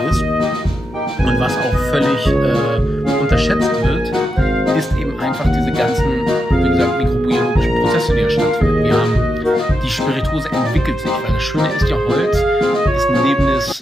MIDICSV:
0, 0, Header, 1, 6, 480
1, 0, Start_track
1, 0, Tempo, 533333
1, 104, Time_signature, 2, 2, 24, 8
1, 5384, Tempo, 529101
1, 12409, End_track
2, 0, Start_track
2, 0, Title_t, "Accordion"
2, 0, Program_c, 0, 21
2, 0, Note_on_c, 0, 75, 95
2, 555, Note_off_c, 0, 75, 0
2, 845, Note_on_c, 0, 79, 84
2, 1055, Note_off_c, 0, 79, 0
2, 1067, Note_on_c, 0, 80, 118
2, 1563, Note_on_c, 0, 75, 86
2, 1567, Note_off_c, 0, 80, 0
2, 2029, Note_on_c, 0, 73, 85
2, 2051, Note_off_c, 0, 75, 0
2, 2472, Note_off_c, 0, 73, 0
2, 2742, Note_on_c, 0, 77, 84
2, 2975, Note_on_c, 0, 75, 99
2, 2979, Note_off_c, 0, 77, 0
2, 3423, Note_off_c, 0, 75, 0
2, 3443, Note_on_c, 0, 80, 97
2, 3692, Note_off_c, 0, 80, 0
2, 3719, Note_on_c, 0, 78, 82
2, 3942, Note_on_c, 0, 77, 91
2, 3947, Note_off_c, 0, 78, 0
2, 4205, Note_on_c, 0, 75, 76
2, 4209, Note_off_c, 0, 77, 0
2, 4304, Note_off_c, 0, 75, 0
2, 4426, Note_on_c, 0, 72, 70
2, 4690, Note_on_c, 0, 77, 74
2, 4693, Note_off_c, 0, 72, 0
2, 4893, Note_off_c, 0, 77, 0
2, 4908, Note_on_c, 0, 78, 98
2, 5385, Note_on_c, 0, 82, 92
2, 5400, Note_off_c, 0, 78, 0
2, 5871, Note_on_c, 0, 77, 106
2, 5878, Note_off_c, 0, 82, 0
2, 6312, Note_off_c, 0, 77, 0
2, 6597, Note_on_c, 0, 80, 101
2, 6801, Note_off_c, 0, 80, 0
2, 6818, Note_on_c, 0, 82, 123
2, 7263, Note_off_c, 0, 82, 0
2, 7307, Note_on_c, 0, 74, 83
2, 7544, Note_off_c, 0, 74, 0
2, 7557, Note_on_c, 0, 77, 87
2, 7762, Note_off_c, 0, 77, 0
2, 7782, Note_on_c, 0, 75, 88
2, 8491, Note_off_c, 0, 75, 0
2, 8535, Note_on_c, 0, 70, 69
2, 8598, Note_on_c, 0, 77, 62
2, 8608, Note_off_c, 0, 70, 0
2, 8631, Note_off_c, 0, 77, 0
2, 8654, Note_on_c, 0, 75, 93
2, 8758, Note_on_c, 0, 72, 88
2, 8761, Note_off_c, 0, 75, 0
2, 9138, Note_off_c, 0, 72, 0
2, 9141, Note_on_c, 0, 75, 75
2, 9235, Note_off_c, 0, 75, 0
2, 9249, Note_on_c, 0, 75, 82
2, 9618, Note_on_c, 0, 74, 89
2, 9622, Note_off_c, 0, 75, 0
2, 9724, Note_off_c, 0, 74, 0
2, 9725, Note_on_c, 0, 72, 93
2, 10463, Note_on_c, 0, 70, 80
2, 10480, Note_off_c, 0, 72, 0
2, 10510, Note_off_c, 0, 70, 0
2, 10572, Note_on_c, 0, 74, 103
2, 10677, Note_on_c, 0, 72, 93
2, 10680, Note_off_c, 0, 74, 0
2, 11045, Note_on_c, 0, 75, 79
2, 11052, Note_off_c, 0, 72, 0
2, 11143, Note_off_c, 0, 75, 0
2, 11151, Note_on_c, 0, 77, 102
2, 11517, Note_on_c, 0, 75, 101
2, 11525, Note_off_c, 0, 77, 0
2, 11624, Note_on_c, 0, 73, 112
2, 11627, Note_off_c, 0, 75, 0
2, 12327, Note_off_c, 0, 73, 0
2, 12375, Note_on_c, 0, 68, 80
2, 12409, Note_off_c, 0, 68, 0
2, 12409, End_track
3, 0, Start_track
3, 0, Title_t, "Clarinet"
3, 0, Program_c, 1, 71
3, 0, Note_on_c, 1, 65, 94
3, 99, Note_off_c, 1, 65, 0
3, 104, Note_on_c, 1, 67, 72
3, 577, Note_on_c, 1, 63, 76
3, 590, Note_off_c, 1, 67, 0
3, 1066, Note_off_c, 1, 63, 0
3, 1071, Note_on_c, 1, 71, 83
3, 2022, Note_on_c, 1, 68, 77
3, 2036, Note_off_c, 1, 71, 0
3, 2972, Note_on_c, 1, 70, 96
3, 2985, Note_off_c, 1, 68, 0
3, 3778, Note_off_c, 1, 70, 0
3, 3931, Note_on_c, 1, 72, 88
3, 4642, Note_off_c, 1, 72, 0
3, 4894, Note_on_c, 1, 70, 95
3, 5864, Note_on_c, 1, 68, 88
3, 5878, Note_off_c, 1, 70, 0
3, 6814, Note_on_c, 1, 70, 99
3, 6828, Note_off_c, 1, 68, 0
3, 7281, Note_off_c, 1, 70, 0
3, 7287, Note_on_c, 1, 70, 115
3, 7770, Note_on_c, 1, 68, 95
3, 7783, Note_off_c, 1, 70, 0
3, 8257, Note_off_c, 1, 68, 0
3, 8268, Note_on_c, 1, 66, 83
3, 8510, Note_off_c, 1, 66, 0
3, 8524, Note_on_c, 1, 66, 70
3, 8733, Note_off_c, 1, 66, 0
3, 8760, Note_on_c, 1, 63, 62
3, 9666, Note_on_c, 1, 66, 63
3, 9679, Note_off_c, 1, 63, 0
3, 9726, Note_on_c, 1, 67, 84
3, 9739, Note_off_c, 1, 66, 0
3, 10675, Note_on_c, 1, 68, 99
3, 10689, Note_off_c, 1, 67, 0
3, 11633, Note_on_c, 1, 65, 72
3, 11647, Note_off_c, 1, 68, 0
3, 12368, Note_off_c, 1, 65, 0
3, 12409, End_track
4, 0, Start_track
4, 0, Title_t, "Accordion"
4, 0, Program_c, 2, 21
4, 351, Note_on_c, 2, 58, 59
4, 362, Note_on_c, 2, 63, 55
4, 370, Note_on_c, 2, 67, 62
4, 458, Note_off_c, 2, 58, 0
4, 464, Note_off_c, 2, 63, 0
4, 468, Note_off_c, 2, 67, 0
4, 839, Note_on_c, 2, 58, 67
4, 843, Note_on_c, 2, 63, 59
4, 854, Note_on_c, 2, 67, 68
4, 945, Note_off_c, 2, 58, 0
4, 947, Note_off_c, 2, 63, 0
4, 952, Note_off_c, 2, 67, 0
4, 1317, Note_on_c, 2, 59, 52
4, 1331, Note_on_c, 2, 63, 54
4, 1338, Note_on_c, 2, 68, 58
4, 1426, Note_off_c, 2, 59, 0
4, 1433, Note_off_c, 2, 63, 0
4, 1436, Note_off_c, 2, 68, 0
4, 1802, Note_on_c, 2, 59, 67
4, 1810, Note_on_c, 2, 63, 57
4, 1818, Note_on_c, 2, 68, 70
4, 1907, Note_off_c, 2, 59, 0
4, 1911, Note_off_c, 2, 63, 0
4, 1914, Note_off_c, 2, 68, 0
4, 2283, Note_on_c, 2, 61, 69
4, 2288, Note_on_c, 2, 65, 51
4, 2296, Note_on_c, 2, 68, 75
4, 2384, Note_off_c, 2, 61, 0
4, 2386, Note_off_c, 2, 65, 0
4, 2390, Note_off_c, 2, 68, 0
4, 2749, Note_on_c, 2, 61, 59
4, 2760, Note_on_c, 2, 65, 63
4, 2770, Note_on_c, 2, 68, 77
4, 2854, Note_off_c, 2, 61, 0
4, 2860, Note_off_c, 2, 65, 0
4, 2865, Note_off_c, 2, 68, 0
4, 3234, Note_on_c, 2, 58, 63
4, 3243, Note_on_c, 2, 63, 60
4, 3250, Note_on_c, 2, 66, 73
4, 3336, Note_off_c, 2, 58, 0
4, 3341, Note_off_c, 2, 63, 0
4, 3344, Note_off_c, 2, 66, 0
4, 3704, Note_on_c, 2, 58, 69
4, 3714, Note_on_c, 2, 63, 59
4, 3726, Note_on_c, 2, 66, 80
4, 3811, Note_off_c, 2, 58, 0
4, 3816, Note_off_c, 2, 63, 0
4, 3822, Note_off_c, 2, 66, 0
4, 4192, Note_on_c, 2, 60, 66
4, 4197, Note_on_c, 2, 63, 58
4, 4208, Note_on_c, 2, 68, 73
4, 4296, Note_off_c, 2, 60, 0
4, 4298, Note_off_c, 2, 63, 0
4, 4304, Note_off_c, 2, 68, 0
4, 4675, Note_on_c, 2, 60, 61
4, 4685, Note_on_c, 2, 63, 58
4, 4694, Note_on_c, 2, 68, 67
4, 4779, Note_off_c, 2, 60, 0
4, 4784, Note_off_c, 2, 63, 0
4, 4788, Note_off_c, 2, 68, 0
4, 5162, Note_on_c, 2, 58, 66
4, 5171, Note_on_c, 2, 63, 55
4, 5177, Note_on_c, 2, 66, 68
4, 5262, Note_off_c, 2, 58, 0
4, 5267, Note_off_c, 2, 63, 0
4, 5270, Note_off_c, 2, 66, 0
4, 5639, Note_on_c, 2, 58, 59
4, 5643, Note_on_c, 2, 63, 56
4, 5654, Note_on_c, 2, 66, 74
4, 5740, Note_off_c, 2, 58, 0
4, 5742, Note_off_c, 2, 63, 0
4, 5748, Note_off_c, 2, 66, 0
4, 6112, Note_on_c, 2, 59, 62
4, 6118, Note_on_c, 2, 65, 57
4, 6127, Note_on_c, 2, 68, 71
4, 6215, Note_off_c, 2, 59, 0
4, 6218, Note_off_c, 2, 65, 0
4, 6223, Note_off_c, 2, 68, 0
4, 6591, Note_on_c, 2, 59, 67
4, 6597, Note_on_c, 2, 65, 65
4, 6610, Note_on_c, 2, 68, 84
4, 6693, Note_off_c, 2, 59, 0
4, 6696, Note_off_c, 2, 65, 0
4, 6703, Note_off_c, 2, 68, 0
4, 7058, Note_on_c, 2, 62, 60
4, 7062, Note_on_c, 2, 65, 66
4, 7072, Note_on_c, 2, 70, 70
4, 7166, Note_off_c, 2, 62, 0
4, 7168, Note_off_c, 2, 65, 0
4, 7173, Note_off_c, 2, 70, 0
4, 7553, Note_on_c, 2, 62, 70
4, 7561, Note_on_c, 2, 65, 62
4, 7569, Note_on_c, 2, 70, 69
4, 7654, Note_off_c, 2, 62, 0
4, 7658, Note_off_c, 2, 65, 0
4, 7662, Note_off_c, 2, 70, 0
4, 8034, Note_on_c, 2, 63, 63
4, 8042, Note_on_c, 2, 66, 58
4, 8050, Note_on_c, 2, 70, 72
4, 8136, Note_off_c, 2, 63, 0
4, 8140, Note_off_c, 2, 66, 0
4, 8144, Note_off_c, 2, 70, 0
4, 8513, Note_on_c, 2, 63, 78
4, 8527, Note_on_c, 2, 66, 65
4, 8529, Note_on_c, 2, 70, 75
4, 8620, Note_off_c, 2, 63, 0
4, 8626, Note_off_c, 2, 66, 0
4, 8628, Note_off_c, 2, 70, 0
4, 9010, Note_on_c, 2, 60, 63
4, 9014, Note_on_c, 2, 63, 50
4, 9022, Note_on_c, 2, 68, 67
4, 9110, Note_off_c, 2, 60, 0
4, 9112, Note_off_c, 2, 63, 0
4, 9116, Note_off_c, 2, 68, 0
4, 9493, Note_on_c, 2, 60, 57
4, 9504, Note_on_c, 2, 63, 55
4, 9510, Note_on_c, 2, 68, 67
4, 9592, Note_off_c, 2, 60, 0
4, 9597, Note_off_c, 2, 63, 0
4, 9600, Note_off_c, 2, 68, 0
4, 9972, Note_on_c, 2, 60, 57
4, 9979, Note_on_c, 2, 63, 54
4, 9986, Note_on_c, 2, 67, 73
4, 10072, Note_off_c, 2, 60, 0
4, 10076, Note_off_c, 2, 63, 0
4, 10079, Note_off_c, 2, 67, 0
4, 10448, Note_on_c, 2, 60, 62
4, 10453, Note_on_c, 2, 63, 61
4, 10465, Note_on_c, 2, 67, 73
4, 10549, Note_off_c, 2, 60, 0
4, 10551, Note_off_c, 2, 63, 0
4, 10557, Note_off_c, 2, 67, 0
4, 10917, Note_on_c, 2, 60, 60
4, 10927, Note_on_c, 2, 65, 56
4, 10931, Note_on_c, 2, 68, 70
4, 11021, Note_off_c, 2, 60, 0
4, 11026, Note_off_c, 2, 65, 0
4, 11028, Note_off_c, 2, 68, 0
4, 11399, Note_on_c, 2, 60, 67
4, 11409, Note_on_c, 2, 65, 60
4, 11414, Note_on_c, 2, 68, 72
4, 11499, Note_off_c, 2, 60, 0
4, 11504, Note_off_c, 2, 65, 0
4, 11506, Note_off_c, 2, 68, 0
4, 11863, Note_on_c, 2, 53, 62
4, 11875, Note_on_c, 2, 61, 53
4, 11877, Note_on_c, 2, 65, 58
4, 11883, Note_on_c, 2, 68, 66
4, 11971, Note_off_c, 2, 53, 0
4, 11977, Note_off_c, 2, 61, 0
4, 11978, Note_off_c, 2, 65, 0
4, 11981, Note_off_c, 2, 68, 0
4, 12359, Note_on_c, 2, 53, 66
4, 12362, Note_on_c, 2, 61, 58
4, 12371, Note_on_c, 2, 65, 58
4, 12374, Note_on_c, 2, 68, 66
4, 12409, Note_off_c, 2, 53, 0
4, 12409, Note_off_c, 2, 61, 0
4, 12409, Note_off_c, 2, 65, 0
4, 12409, Note_off_c, 2, 68, 0
4, 12409, End_track
5, 0, Start_track
5, 0, Title_t, "Tuba"
5, 0, Program_c, 3, 58
5, 100, Note_on_c, 3, 39, 101
5, 416, Note_off_c, 3, 39, 0
5, 588, Note_on_c, 3, 34, 63
5, 903, Note_off_c, 3, 34, 0
5, 1071, Note_on_c, 3, 32, 97
5, 1385, Note_off_c, 3, 32, 0
5, 1548, Note_on_c, 3, 35, 69
5, 1860, Note_off_c, 3, 35, 0
5, 2030, Note_on_c, 3, 37, 118
5, 2339, Note_off_c, 3, 37, 0
5, 2501, Note_on_c, 3, 38, 85
5, 2812, Note_off_c, 3, 38, 0
5, 2978, Note_on_c, 3, 39, 117
5, 3290, Note_off_c, 3, 39, 0
5, 3452, Note_on_c, 3, 34, 90
5, 3767, Note_off_c, 3, 34, 0
5, 3937, Note_on_c, 3, 32, 105
5, 4251, Note_off_c, 3, 32, 0
5, 4419, Note_on_c, 3, 34, 73
5, 4734, Note_off_c, 3, 34, 0
5, 4905, Note_on_c, 3, 39, 116
5, 5216, Note_off_c, 3, 39, 0
5, 5385, Note_on_c, 3, 39, 86
5, 5696, Note_off_c, 3, 39, 0
5, 5856, Note_on_c, 3, 41, 112
5, 6169, Note_off_c, 3, 41, 0
5, 6334, Note_on_c, 3, 35, 94
5, 6646, Note_off_c, 3, 35, 0
5, 6810, Note_on_c, 3, 34, 120
5, 7124, Note_off_c, 3, 34, 0
5, 7291, Note_on_c, 3, 38, 82
5, 7605, Note_off_c, 3, 38, 0
5, 7771, Note_on_c, 3, 39, 123
5, 8087, Note_off_c, 3, 39, 0
5, 8259, Note_on_c, 3, 39, 84
5, 8577, Note_off_c, 3, 39, 0
5, 12409, End_track
6, 0, Start_track
6, 0, Title_t, "Drums"
6, 100, Note_on_c, 9, 36, 69
6, 190, Note_off_c, 9, 36, 0
6, 360, Note_on_c, 9, 38, 63
6, 450, Note_off_c, 9, 38, 0
6, 473, Note_on_c, 9, 38, 63
6, 563, Note_off_c, 9, 38, 0
6, 586, Note_on_c, 9, 38, 45
6, 587, Note_on_c, 9, 36, 60
6, 676, Note_off_c, 9, 38, 0
6, 677, Note_off_c, 9, 36, 0
6, 959, Note_on_c, 9, 38, 60
6, 1049, Note_off_c, 9, 38, 0
6, 1072, Note_on_c, 9, 36, 72
6, 1162, Note_off_c, 9, 36, 0
6, 1325, Note_on_c, 9, 38, 73
6, 1325, Note_on_c, 9, 44, 42
6, 1415, Note_off_c, 9, 38, 0
6, 1415, Note_off_c, 9, 44, 0
6, 1440, Note_on_c, 9, 38, 64
6, 1530, Note_off_c, 9, 38, 0
6, 1553, Note_on_c, 9, 36, 64
6, 1643, Note_off_c, 9, 36, 0
6, 1807, Note_on_c, 9, 38, 82
6, 1807, Note_on_c, 9, 44, 39
6, 1897, Note_off_c, 9, 38, 0
6, 1897, Note_off_c, 9, 44, 0
6, 2029, Note_on_c, 9, 36, 68
6, 2119, Note_off_c, 9, 36, 0
6, 2279, Note_on_c, 9, 38, 62
6, 2279, Note_on_c, 9, 44, 38
6, 2369, Note_off_c, 9, 38, 0
6, 2369, Note_off_c, 9, 44, 0
6, 2503, Note_on_c, 9, 36, 66
6, 2593, Note_off_c, 9, 36, 0
6, 2759, Note_on_c, 9, 38, 78
6, 2759, Note_on_c, 9, 44, 45
6, 2849, Note_off_c, 9, 38, 0
6, 2849, Note_off_c, 9, 44, 0
6, 2978, Note_on_c, 9, 36, 83
6, 3068, Note_off_c, 9, 36, 0
6, 3236, Note_on_c, 9, 38, 73
6, 3236, Note_on_c, 9, 44, 36
6, 3326, Note_off_c, 9, 38, 0
6, 3326, Note_off_c, 9, 44, 0
6, 3348, Note_on_c, 9, 38, 65
6, 3438, Note_off_c, 9, 38, 0
6, 3456, Note_on_c, 9, 36, 67
6, 3546, Note_off_c, 9, 36, 0
6, 3713, Note_on_c, 9, 38, 78
6, 3713, Note_on_c, 9, 44, 44
6, 3803, Note_off_c, 9, 38, 0
6, 3803, Note_off_c, 9, 44, 0
6, 3937, Note_on_c, 9, 36, 82
6, 4027, Note_off_c, 9, 36, 0
6, 4193, Note_on_c, 9, 38, 67
6, 4193, Note_on_c, 9, 44, 38
6, 4283, Note_off_c, 9, 38, 0
6, 4283, Note_off_c, 9, 44, 0
6, 4299, Note_on_c, 9, 38, 68
6, 4389, Note_off_c, 9, 38, 0
6, 4419, Note_on_c, 9, 36, 65
6, 4509, Note_off_c, 9, 36, 0
6, 4679, Note_on_c, 9, 44, 49
6, 4769, Note_off_c, 9, 44, 0
6, 4787, Note_on_c, 9, 38, 61
6, 4877, Note_off_c, 9, 38, 0
6, 4902, Note_on_c, 9, 36, 77
6, 4992, Note_off_c, 9, 36, 0
6, 5160, Note_on_c, 9, 38, 68
6, 5160, Note_on_c, 9, 44, 36
6, 5250, Note_off_c, 9, 38, 0
6, 5250, Note_off_c, 9, 44, 0
6, 5272, Note_on_c, 9, 38, 65
6, 5362, Note_off_c, 9, 38, 0
6, 5382, Note_on_c, 9, 36, 61
6, 5473, Note_off_c, 9, 36, 0
6, 5640, Note_on_c, 9, 38, 82
6, 5640, Note_on_c, 9, 44, 47
6, 5731, Note_off_c, 9, 38, 0
6, 5731, Note_off_c, 9, 44, 0
6, 5858, Note_on_c, 9, 36, 80
6, 5949, Note_off_c, 9, 36, 0
6, 6113, Note_on_c, 9, 38, 69
6, 6113, Note_on_c, 9, 44, 40
6, 6204, Note_off_c, 9, 38, 0
6, 6204, Note_off_c, 9, 44, 0
6, 6336, Note_on_c, 9, 36, 61
6, 6427, Note_off_c, 9, 36, 0
6, 6584, Note_on_c, 9, 38, 83
6, 6584, Note_on_c, 9, 44, 44
6, 6675, Note_off_c, 9, 38, 0
6, 6675, Note_off_c, 9, 44, 0
6, 6810, Note_on_c, 9, 36, 86
6, 6901, Note_off_c, 9, 36, 0
6, 7074, Note_on_c, 9, 38, 69
6, 7074, Note_on_c, 9, 44, 40
6, 7165, Note_off_c, 9, 38, 0
6, 7165, Note_off_c, 9, 44, 0
6, 7186, Note_on_c, 9, 38, 71
6, 7276, Note_off_c, 9, 38, 0
6, 7292, Note_on_c, 9, 36, 64
6, 7382, Note_off_c, 9, 36, 0
6, 7554, Note_on_c, 9, 38, 80
6, 7554, Note_on_c, 9, 44, 42
6, 7645, Note_off_c, 9, 38, 0
6, 7645, Note_off_c, 9, 44, 0
6, 7772, Note_on_c, 9, 36, 79
6, 7862, Note_off_c, 9, 36, 0
6, 8036, Note_on_c, 9, 38, 71
6, 8036, Note_on_c, 9, 44, 39
6, 8127, Note_off_c, 9, 38, 0
6, 8127, Note_off_c, 9, 44, 0
6, 8146, Note_on_c, 9, 38, 62
6, 8237, Note_off_c, 9, 38, 0
6, 8258, Note_on_c, 9, 36, 70
6, 8349, Note_off_c, 9, 36, 0
6, 8528, Note_on_c, 9, 44, 45
6, 8618, Note_off_c, 9, 44, 0
6, 8634, Note_on_c, 9, 38, 67
6, 8725, Note_off_c, 9, 38, 0
6, 8750, Note_on_c, 9, 36, 76
6, 8841, Note_off_c, 9, 36, 0
6, 9015, Note_on_c, 9, 38, 66
6, 9106, Note_off_c, 9, 38, 0
6, 9237, Note_on_c, 9, 36, 54
6, 9327, Note_off_c, 9, 36, 0
6, 9501, Note_on_c, 9, 38, 76
6, 9591, Note_off_c, 9, 38, 0
6, 9610, Note_on_c, 9, 38, 55
6, 9701, Note_off_c, 9, 38, 0
6, 9717, Note_on_c, 9, 36, 76
6, 9808, Note_off_c, 9, 36, 0
6, 9982, Note_on_c, 9, 38, 72
6, 10073, Note_off_c, 9, 38, 0
6, 10198, Note_on_c, 9, 36, 64
6, 10288, Note_off_c, 9, 36, 0
6, 10452, Note_on_c, 9, 38, 76
6, 10543, Note_off_c, 9, 38, 0
6, 10557, Note_on_c, 9, 38, 54
6, 10647, Note_off_c, 9, 38, 0
6, 10672, Note_on_c, 9, 36, 77
6, 10762, Note_off_c, 9, 36, 0
6, 10923, Note_on_c, 9, 38, 66
6, 11014, Note_off_c, 9, 38, 0
6, 11146, Note_on_c, 9, 36, 59
6, 11236, Note_off_c, 9, 36, 0
6, 11394, Note_on_c, 9, 38, 75
6, 11485, Note_off_c, 9, 38, 0
6, 11508, Note_on_c, 9, 38, 58
6, 11599, Note_off_c, 9, 38, 0
6, 11620, Note_on_c, 9, 36, 74
6, 11711, Note_off_c, 9, 36, 0
6, 11874, Note_on_c, 9, 38, 68
6, 11965, Note_off_c, 9, 38, 0
6, 12102, Note_on_c, 9, 36, 62
6, 12105, Note_on_c, 9, 38, 38
6, 12193, Note_off_c, 9, 36, 0
6, 12196, Note_off_c, 9, 38, 0
6, 12233, Note_on_c, 9, 38, 36
6, 12324, Note_off_c, 9, 38, 0
6, 12365, Note_on_c, 9, 38, 56
6, 12409, Note_off_c, 9, 38, 0
6, 12409, End_track
0, 0, End_of_file